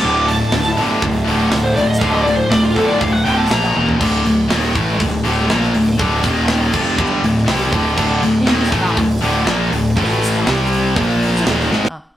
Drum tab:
CC |----------------|----------------|x---------------|------x---------|
HH |--o-o-o-o-o-o-o-|o-o-o-o-o-o-o---|--o-o-o-o-o-o-o-|o-o-o-----o-o-o-|
SD |----oo------o---|----o-------oo--|----oo------oo--|----o-------oo--|
T1 |----------------|--------------o-|----------------|----------------|
FT |----------------|---------------o|----------------|----------------|
BD |--------o-------|o-----o-o-------|o-----o-o-------|o-o---o-o-----o-|

CC |x---------------|----------------|
HH |--o-o-o-o-o-o-o-|o-o-o-o-o-o-o---|
SD |----oo------o---|----o-------oooo|
T1 |----------------|----------------|
FT |----------------|----------------|
BD |o-----o-o-------|o-------o-------|